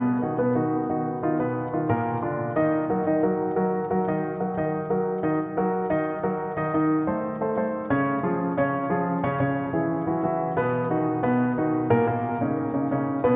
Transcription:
X:1
M:4/4
L:1/8
Q:1/4=180
K:Ebm
V:1 name="Grand piano"
[C,Cc] [^D,^D^F] [=B,,=B,=B] [D,DF]2 [D,DF]2 [D,D=F] | [=B,,=B,=B]2 [^D,^D^E] [^A,,^A,^A]2 [=D,=DF]2 [_E,_Ee]- | [E,Ee] [G,GB] [E,Ee] [G,GB]2 [G,GB]2 [G,GB] | [E,Ee]2 [G,GB] [E,Ee]2 [G,GB]2 [E,Ee] |
z [G,GB]2 [E,Ee]2 [G,GB]2 [E,Ee] | [E,Ee]2 [=A,=A=c]2 [A,Ac] [A,Ac]2 [D,Dd]- | [D,Dd] [F,FA]2 [D,Dd]2 [F,FA]2 [D,Dd] | [D,Dd]2 [_F,_FA]2 [=E,=E^F] [E,EF]2 [=B,,=B,=B]- |
[=B,,=B,=B] [^D,^D^F]2 [B,,B,B]2 [D,DF]2 [_B,,_B,_B] | [B,,B,B]2 [D,DE]2 [D,DE] [D,DE]2 [C,Cc] |]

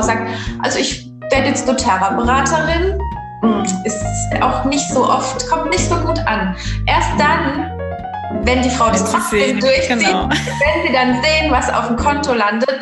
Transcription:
X:1
M:4/4
L:1/16
Q:"Swing" 1/4=136
K:F#
V:1 name="Grand piano"
z8 z2 d2 f2 =e2 | e4 z6 a2 g2 e2 | f2 d2 e2 c2 d2 e2 c2 ^B2 | _c2 ^c2 _e2 =e2 =d6 z2 |
[K:Ebm] z4 g B d f g a f _f e g =f e | _f =A z8 =f2 =g2 b2 | =b2 ^g2 _b2 ^f2 g2 =B2 ^d2 f2 |]
V:2 name="Grand piano"
[A,B,CF]2 z8 z2 [A,B,CD]4 | z2 [A,B,DE]6 z6 [G,A,CE]2 | z6 [G,A,CD]2 z4 [G,A,CD]2 z2 | z4 [_A,_C_E=F]2 z8 z2 |
[K:Ebm] [G,A,DF]2 z8 [G,A,DF]2 z4 | [A,=A,D_F]2 z8 [=G,A,=CE]2 z4 | z12 [^F,^G,^C^D]4 |]
V:3 name="Upright bass" clef=bass
G,,4 A,,2 z2 B,,4 G,,2 z2 | E,,4 D,,4 C,,4 B,,,4 | A,,,4 G,,,4 F,,,2 z2 A,,,4 | =F,,,4 _A,,,4 ^A,,,4 G,,,4 |
[K:Ebm] E,,4 F,,4 G,,4 E,,4 | G,,2 z2 _F,,4 =F,,2 z2 =D,,4 | =E,,4 ^C,,4 ^D,,4 E,,4 |]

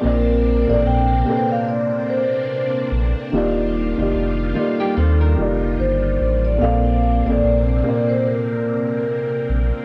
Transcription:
X:1
M:4/4
L:1/16
Q:"Swing 16ths" 1/4=73
K:Bb
V:1 name="Vibraphone"
B3 d g3 f d2 c4 z2 | z12 c3 d | f3 d4 c B6 z2 |]
V:2 name="Nylon-string guitar"
z16 | z6 [A,F] [B,G] [CA] [DB]6 z | z16 |]
V:3 name="Felt piano"
[B,,B,CBd]2 z [B,,B,CAd]2 z [B,,B,CA_c=c]4- [B,,B,CA_c=c] z4 z | [E,B,FGd]2 z [E,B,FGd]2 z [E,B,FGd]2 z2 [E,B,FGd]4 z2 | [B,,B,CAd]2 z [B,,B,CAd]2 z [B,,B,CBd]4- [B,,B,CBd] z4 z |]
V:4 name="String machine"
[C,B,CD]16 | [E,G,F]16 | [C,B,C]16 |]
V:5 name="Sub bass" clef=bass
B,,,3 A,,, B,,,2 z8 B,,, z | E,,,3 F,,, F,,,2 z2 E,,2 F,,,2 G,,,2 A,,,2 | B,,,3 A,,, B,,,2 z8 B,,, z |]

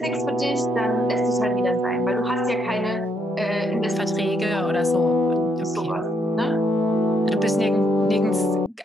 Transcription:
X:1
M:6/8
L:1/8
Q:3/8=42
K:Em
V:1 name="French horn"
G3 B2 z | B6 | B6 |]
V:2 name="French horn"
E2 z F G A | E F G G E F | G E F G3 |]
V:3 name="French horn" clef=bass
B,4- B, F, | G,3 B,2 z | A,3 G,2 F, |]
V:4 name="French horn" clef=bass
B,,3 B,,2 z | E,6 | E,3 D,3 |]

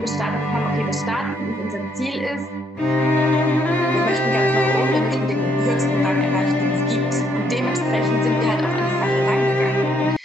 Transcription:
X:1
M:6/8
L:1/16
Q:3/8=48
K:Cm
V:1 name="Cello"
=B8- B3 z | E4 F2 G4 E C | D8- D3 F | E4 F2 G4 E2 |]
V:2 name="Cello"
D8- D3 z | C E C E C E C E C E C E | =B, D B, D B, D B, D B, D B, D | C E C E C E C E C E C E |]
V:3 name="Cello" clef=bass
D,6 z6 | E C E C E C E C E C E C | F, G, F, G, F, G, F, G, F, G, F, G, | E, G, E, G, E, G, E, G, E, G, E, G, |]
V:4 name="Cello" clef=bass
G,,8- G,,3 z | C,6 C,6 | C,6 C,6 | C,6 C,6 |]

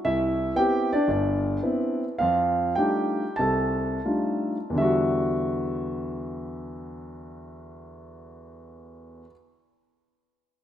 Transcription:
X:1
M:4/4
L:1/8
Q:"Swing" 1/4=82
K:Em
V:1 name="Grand piano"
[Ee]2 [Gg] [Dd] [Dd]3 z | [=F=f]2 [Gg]2 [Aa]3 z | [E,,D,G,Fe]8- | [E,,D,G,Fe]8 |]
V:2 name="Grand piano"
C,,2 [B,CE] z G,,,2 [B,CE] z | =F,,2 [G,A,D_E=F] z [C,,C,]2 [G,A,DEF] z | z8 | z8 |]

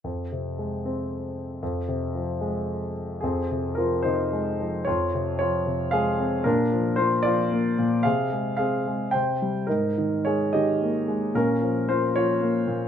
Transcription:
X:1
M:3/4
L:1/16
Q:1/4=111
K:Fm
V:1 name="Grand piano"
z12 | z12 | [CA]4 [FB]2 [Ec]6 | [Fd]4 [Fd]4 [Af]3 z |
[=DB]4 [Fc]2 [F=d]6 | [Af]4 [Af]4 [cg]3 z | [EB]4 [Ad]2 [Ge]6 | [DB]4 [Fc]2 [Fd]6 |]
V:2 name="Grand piano" clef=bass
F,,2 C,2 A,2 C6 | F,,2 C,2 F,2 A,6 | F,,2 C,2 F,2 C,2 A,2 F,2 | F,,2 C,2 F,2 C,2 A,2 C2 |
B,,2 F,2 B,2 F,2 B,2 B,,2 | C,2 A,2 C2 A,2 C,2 G,2 | A,,2 E,2 A,2 E,2 B,2 A,2 | B,,2 F,2 B,2 F,2 B,2 B,,2 |]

